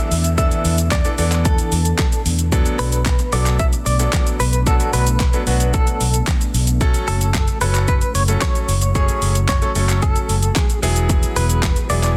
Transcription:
Already playing: E3 B3 D4 A4 E5, downlifter
0.11 E2, open hi-hat, shaker
0.24 closed hi-hat, shaker
0.38 E3 B3 D4 A4 E5, kick, closed hi-hat, shaker
0.51 closed hi-hat, shaker
0.65 E2, open hi-hat, shaker
0.78 closed hi-hat, shaker
0.91 D5, kick, snare, clap, closed hi-hat, shaker
1.05 E3 B3 D4 A4, closed hi-hat, shaker
1.18 E2 E3 B3 D4 A4, open hi-hat, shaker
1.32 clap, closed hi-hat, shaker
1.45 A4, kick, closed hi-hat, shaker
1.58 closed hi-hat, shaker
1.72 E2, open hi-hat, shaker
1.85 closed hi-hat, shaker
1.99 kick, snare, clap, closed hi-hat, shaker
2.12 closed hi-hat, shaker
2.26 E2, open hi-hat, shaker
2.39 closed hi-hat, shaker
2.52 F#3 A3 B3 D4 A4, kick, closed hi-hat, shaker
2.66 closed hi-hat, shaker
2.79 B1 B4, open hi-hat, shaker
2.92 closed hi-hat, shaker
3.06 kick, snare, clap, closed hi-hat, shaker
3.19 closed hi-hat, shaker
3.32 B1 F#3 B3 D4 A4 D5, open hi-hat, shaker
3.46 clap, closed hi-hat, shaker
3.59 E5, kick, closed hi-hat, shaker
3.73 closed hi-hat, shaker
3.86 B1 D5, open hi-hat, shaker
3.99 F#3 B3 D4 A4, closed hi-hat, shaker
4.13 kick, snare, clap, closed hi-hat, shaker
4.27 closed hi-hat, shaker
4.40 B1 B4, open hi-hat, shaker
4.53 closed hi-hat, shaker
4.66 F#3 B3 D4 F#4 A4, kick, closed hi-hat, shaker
4.80 closed hi-hat, shaker
4.93 B1 B4, open hi-hat, shaker
5.07 closed hi-hat, shaker
5.20 kick, snare, clap, closed hi-hat, shaker
5.33 F#3 B3 D4 A4, closed hi-hat, shaker
5.47 B1 F#3 B3 D4 F#4, open hi-hat, shaker
5.60 closed hi-hat, shaker
5.74 A4, kick, closed hi-hat, shaker
5.87 closed hi-hat, shaker
6.01 B1, open hi-hat, shaker
6.14 closed hi-hat, shaker
6.27 kick, snare, clap, closed hi-hat, shaker
6.41 closed hi-hat, shaker
6.54 B1, open hi-hat, shaker
6.67 closed hi-hat, shaker
6.81 F#3 A3 C#4 F#4 A4, kick, closed hi-hat, shaker
6.94 closed hi-hat, shaker
7.08 F#1 A4, open hi-hat, shaker
7.21 closed hi-hat, shaker
7.34 kick, snare, clap, closed hi-hat, shaker
7.48 closed hi-hat, shaker
7.61 F#1 F#3 A3 C#4 A4 B4, open hi-hat, shaker
7.75 clap, closed hi-hat, shaker
7.88 B4, kick, closed hi-hat, shaker
8.01 closed hi-hat, shaker
8.15 F#1 C#5, open hi-hat, shaker
8.28 F#3 A3 C#4 A4, closed hi-hat, shaker
8.41 C#5, kick, snare, clap, closed hi-hat, shaker
8.55 closed hi-hat, shaker
8.68 F#1, open hi-hat, shaker
8.82 closed hi-hat, shaker
8.95 F#3 A3 C#4 G#4 C#5, kick, closed hi-hat, shaker
9.08 closed hi-hat, shaker
9.22 F#1, open hi-hat, shaker
9.35 closed hi-hat, shaker
9.49 C#5, kick, snare, clap, closed hi-hat, shaker
9.62 F#3 A3 C#4 A4, closed hi-hat, shaker
9.75 F#1 F#3 A3 C#4 A4, open hi-hat, shaker
9.89 clap, closed hi-hat, shaker
10.02 A4, kick, closed hi-hat, shaker
10.16 closed hi-hat, shaker
10.29 F#1, open hi-hat, shaker
10.43 closed hi-hat, shaker
10.55 G#4, kick, snare, clap, closed hi-hat, shaker
10.70 closed hi-hat, shaker
10.82 E1 E3 F#3 B3 E4 G#4, open hi-hat, shaker
10.96 closed hi-hat, shaker
11.09 kick, closed hi-hat, shaker
11.23 closed hi-hat, shaker
11.36 E1 B4, open hi-hat, shaker
11.50 closed hi-hat, shaker
11.63 kick, snare, clap, closed hi-hat, shaker
11.76 closed hi-hat, shaker
11.90 E1 F#3 B3 E4 G#4 D5, open hi-hat, shaker
12.03 clap, closed hi-hat, shaker

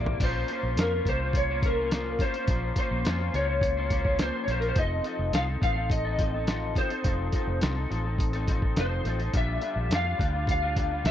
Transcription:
Already playing: A1 C3 G3 A#3 E4 D5
0.06 floor tom
0.20 A#1 A#2 F3 A#3 C#4 F4 C5, kick, closed hi-hat, crash
0.48 A#3 C#4, closed hi-hat
0.52 F4 C5
0.63 A#1
0.77 F2 A#2 F3 A#3 C#4 F4 A#4, snare, closed hi-hat
0.81 C5
0.93 A#3 C#4 F4 C5
1.05 C2 A#3 C#4 C5, kick, closed hi-hat
1.09 F4 C5
1.22 A#3 C#4 F4 C5
1.33 C#5, kick, closed hi-hat
1.50 A#3 C#4 F4 C5
1.62 A#3 C#4 A#4, kick, closed hi-hat
1.67 F4 C5
1.79 A#3 C#4 F4 C5
1.91 A#2 F3 A#3 C#4 F4 C5, snare, closed hi-hat
2.19 A#3 C#4 C5, kick, snare, closed hi-hat
2.23 F4 C5
2.34 F4 C5, closed hi-hat
2.38 A#3 C#4
2.48 A#1 A#2 F3 A#3 C#4 F4 C5, kick, closed hi-hat
2.76 A#3 C#4 F4 C5, kick, closed hi-hat
2.80 C5
2.91 A#1
3.05 F2 A#2 F3 A#3 C#4 F4 C5, snare, closed hi-hat
3.20 A#3 C#4 F4 C5
3.33 C#2 A#3 C#4 F4 C5 C#5, closed hi-hat
3.48 A#3 C#4 F4 C5
3.61 kick, closed hi-hat
3.77 A#3 C#4 F4 C5
3.90 A#3 C#4 F4 C5, kick, closed hi-hat
4.05 A#3 C#4 F4 C5, kick
4.19 A#2 F3 A#3 C#4 F4 C5, snare, closed hi-hat
4.44 A#3 C#5
4.48 A#1 C#4 F4 C5, snare, closed hi-hat
4.60 A#4 C5, closed hi-hat
4.64 A#3 C#4 F4
4.68 C5
4.76 F1 F3 C4 D#4 A4 D#5, kick, closed hi-hat
5.04 F3 C4 D#4 A4, closed hi-hat
5.19 F1
5.32 C2 F3 C4 D#4 A4 F5, snare, closed hi-hat
5.47 C4 D#4 A4
5.61 A1 F3 C4 D#4 A4 F5, kick, closed hi-hat
5.75 C4 D#4 A4
5.90 D#5, kick, closed hi-hat
6.05 C4 D#4 A4
6.19 F3 C4 D#4 A4, kick, closed hi-hat
6.34 C4 D#4 A4
6.47 F3 C4 D#4 A4, snare, closed hi-hat
6.75 F3 C4 D#4 A4 C5, kick, snare, closed hi-hat
6.89 C4 D#4 A4, closed hi-hat
7.04 F1 F3 C4 D#4 A4, kick, closed hi-hat
7.32 F3 C4 D#4 A4, kick, closed hi-hat
7.47 F1
7.61 C2 F3 C4 D#4 A4, snare, closed hi-hat
7.76 C4 D#4 A4
7.90 A1 F3 C4 D#4 A4, closed hi-hat
8.04 C4 D#4 A4
8.18 kick, closed hi-hat
8.33 C4 D#4 A4, closed hi-hat
8.48 F3 C4 D#4 A4, kick, closed hi-hat
8.62 C4 D#4 A4, kick
8.76 F1 F3 C4 D#4 A4 C5, snare, closed hi-hat
9.04 A1 F3 C4 D#4 A4, snare, closed hi-hat
9.19 C4 D#4 A4, closed hi-hat
9.33 A#1 A#2 D3 G3 D4 F4, kick, closed hi-hat
9.37 E5
9.61 D3 G3 D4 F4, closed hi-hat
9.76 A#1
9.89 F2 A#2 D3 G3 D4 F4, snare, closed hi-hat
9.95 F5
10.05 G3 D4 F4
10.18 D2 D3 G3 D4 F4, kick, closed hi-hat
10.33 G3 D4 F4
10.47 F5, kick, closed hi-hat
10.62 G3 D4 F4
10.76 D3 G3 D4 F4, kick, closed hi-hat
10.91 G3 D4 F4
11.04 C2 A#2 D3 G3 D4 F4 E5, snare, closed hi-hat

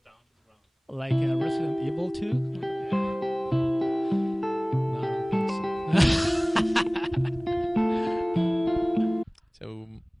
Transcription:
1.11 C3 E4
1.41 G4
2.32 C3
2.63 G4
2.92 G3 C5
3.22 G4
3.52 C3 E4
3.81 G4
4.12 G3
4.43 A4
4.72 C3
5.03 G4
5.32 G3 A4
5.49 C5
5.64 G4
5.93 F3 E4
6.25 F4
6.55 A3
6.86 muted clean electric guitar stroke
7.16 C3
7.47 F4
7.76 A3 A4
8.07 F4
8.36 F3 E4
8.67 F4
8.97 A3

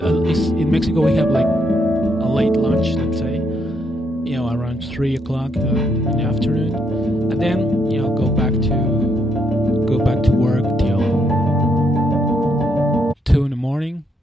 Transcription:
0.02 E2 A4
0.37 A3 E4
0.71 A3 E4
1.02 A3 E4 C#5
1.18 D5
1.35 E3 E5
1.69 A3 E4
2.03 A3 E4
2.36 A3 E4 A4
2.67 E2 A3 C#5
2.72 E4
5.56 D2 D5
5.72 A3 A4
5.89 A2
6.06 D4 F5
6.24 A2 D5
6.41 A3 A4
6.57 A2
6.74 D4 F5
6.91 A2 D5
7.07 A3 A4
7.22 A2
7.39 D4 F5
7.55 A2 D5
7.72 A3 A4
7.88 A2
8.04 D4 F5
8.21 D2 D5
8.37 A3 A4
8.53 A2
8.70 D4 F5
8.86 A2 D5
9.01 A3 A4
9.17 A2
9.35 D4 F5
9.51 A2 D5
9.67 A3 A4
9.84 A2
9.99 D4 F5
10.16 A2 D5
10.33 A3 A4
10.49 A2
10.64 D4 F5
10.79 G2 D5
10.98 A#3 A#4
11.12 D3
11.30 D4 A5
11.46 D3 D5
11.62 A#3 A#4
11.78 D3
11.96 D4 A5
12.12 D3 D5
12.28 A#3 A#4
12.45 D3
12.60 D4 A5
12.77 D3 D5
12.93 A#3 A#4
13.10 D3

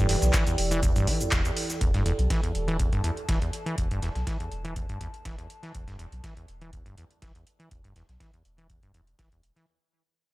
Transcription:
Already playing: E1 E3 E4 G4 A4 B4 D5 G5
0.09 G2, snare, closed hi-hat, open hi-hat
0.22 B1, snare, shaker
0.33 E3, kick, snare, clap, closed hi-hat, shaker
0.47 E2, closed hi-hat, shaker
0.58 E1, closed hi-hat, open hi-hat
0.71 E3, closed hi-hat, shaker
0.83 E2, kick, closed hi-hat, shaker
0.96 E1 G2, closed hi-hat, shaker
1.07 E3, kick, closed hi-hat, open hi-hat
1.20 E2, closed hi-hat, shaker
1.31 E1 E2, kick, snare, clap, closed hi-hat, shaker
1.45 E2, closed hi-hat, shaker
1.57 closed hi-hat, open hi-hat
1.70 snare, closed hi-hat, shaker
1.81 E1 E2 A4, kick, closed hi-hat
1.94 G2, snare, closed hi-hat
2.06 E2, closed hi-hat
2.19 B1, closed hi-hat
2.27 E3 A5, kick, snare, closed hi-hat
2.43 E2, closed hi-hat
2.55 E1, closed hi-hat
2.68 E3, closed hi-hat
2.79 E2, kick, closed hi-hat
2.92 E1 G2, closed hi-hat
3.04 E2, closed hi-hat
3.17 closed hi-hat
3.29 E1 E3, kick, snare, closed hi-hat
3.42 E2, closed hi-hat
3.53 closed hi-hat
3.66 E3, closed hi-hat
3.78 E1 E2, kick, closed hi-hat
3.91 G2, closed hi-hat
4.02 E2, snare, closed hi-hat
4.15 B1, snare, closed hi-hat
4.27 E3, kick, snare, closed hi-hat
4.40 E2, closed hi-hat
4.52 E1, closed hi-hat
4.65 E3, closed hi-hat
4.76 E2, kick, closed hi-hat
4.89 E1 G2, closed hi-hat
5.01 E2, kick, closed hi-hat
5.14 closed hi-hat
5.25 E1 E3, kick, snare, closed hi-hat
5.38 E2, closed hi-hat
5.50 closed hi-hat
5.63 E3, snare, closed hi-hat
5.75 E1 E2, kick, closed hi-hat
5.88 G2, snare, closed hi-hat
5.99 E2, closed hi-hat
6.12 B1, closed hi-hat
6.24 E3, kick, snare, closed hi-hat
6.37 E2, closed hi-hat
6.48 E1, closed hi-hat
6.61 E3, closed hi-hat
6.73 E2, kick, closed hi-hat
6.86 E1 G2, closed hi-hat
6.97 E2, closed hi-hat
7.11 closed hi-hat
7.22 E1 E3, kick, snare, closed hi-hat
7.35 E2, closed hi-hat
7.47 closed hi-hat
7.60 E3, closed hi-hat
7.71 E1 E2, kick, closed hi-hat
7.84 G2, closed hi-hat
7.96 E2, snare, closed hi-hat
8.09 B1, snare, closed hi-hat
8.20 E3, kick, snare, closed hi-hat
8.33 E2, closed hi-hat
8.45 E1, closed hi-hat
8.58 E3, closed hi-hat
8.70 E2, kick, closed hi-hat
8.83 E1 G2, closed hi-hat
8.94 E2, closed hi-hat
9.07 closed hi-hat
9.19 E1 E3, kick, snare, closed hi-hat
9.32 E2, closed hi-hat
9.43 closed hi-hat
9.56 E3, snare, closed hi-hat

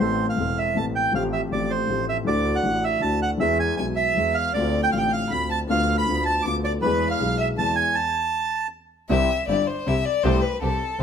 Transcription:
Already playing: E3
0.00 A1 A2 B3 C4 A4 C5
0.29 F5
0.36 E1 E2 E3 B3 C4
0.40 A4
0.58 E5
0.74 A1 A2 E3 B3 C4 A5
0.79 A4
0.95 G5
1.12 A1 A2 F3 A3 C4 F5
1.16 G4
1.33 E5
1.50 A1 A2 F3 A3 C4 G4 D5
1.70 C5
1.87 A1 A2 F3 A3 C4
1.91 G4
2.09 E5
2.25 D2 D3 E3 A3 D4 F#4 D5
2.56 F#5
2.63 A1 A2 E3 A3 D4 F#4
2.84 E5
3.00 D2 D3 E3 A3 D4 A5
3.04 F#4
3.22 F#5
3.37 E2 E3 G#3 B3 E5
3.42 G#4
3.60 G#5
3.76 B1 B2 E3 G#3 B3 G#5
3.80 G#4
3.96 E5
4.16 E2 E3 G#3 B3 G#4
4.34 F5
4.54 D2 D3 A3 C4 D5
4.58 F4
4.82 G5
4.92 A1 A2 D3 A3 C4 F4 F5
4.97 G5
5.11 F5
5.29 D2 D3 A3 C4 B5
5.33 F4
5.50 A5
5.67 D2 D3 A3 B3 F4 F5
5.98 B5
6.05 D2 D3 A3 B3 F4
6.25 A5
6.42 D2 D3 A3 B3 D6
6.47 F4 D6
6.64 D5
6.82 E2 E3 G#3 B3 B4
6.86 G#4
7.11 F5
7.20 B1 B2 E3 G#3 B3 G#4
7.38 E5
7.58 E2 E3 G#3 B3 G#4 A5
7.76 G#5
7.95 A5
9.10 C2 C3 E3 G3 C4 E4 G4 E5
9.48 G1 G2 C4 E4 G4 D5
9.67 C5
9.86 C2 C3 C4 E4 G4 E5
10.05 D5
10.23 C2 C3 E3 A3 C4 G4 A4 C5
10.42 B4
10.61 C2 C3 C4 G4 A4
10.99 C2 C3

